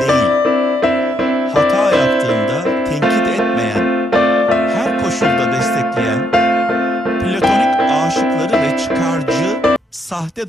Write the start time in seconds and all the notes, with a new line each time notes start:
Already playing: C5
0.08 C4 D4 E4 D5
0.45 C4 D4 E4
0.82 C4 D4 E4 E5
1.19 C4 D4 E4
1.56 C4 D4 E4 D5
1.92 C4 D4 E4 C5
2.29 C4 D4 E4
2.65 C4 D4 E4
3.02 A3 C4 F4
3.38 A3 C4 F4
3.75 A3 C4 F4
4.12 A3 C4 F4 D5
4.48 A3 C4 F4 E5
4.85 A3 C4 F4
5.21 A3 C4 F4 F5
5.59 A3 C4 F4
5.97 A3 C4 F4
6.33 A3 C4 F4 F5
6.69 A3 C4 F4
7.05 A3 C4 F4
7.42 C4 D4 E4 G5
7.79 C4 D4 E4
8.16 C4 D4 E4
8.53 C4 D4 E4 E5
8.90 C4 D4 E4
9.28 C4 D4 E4
9.64 C4 D4 E4 D5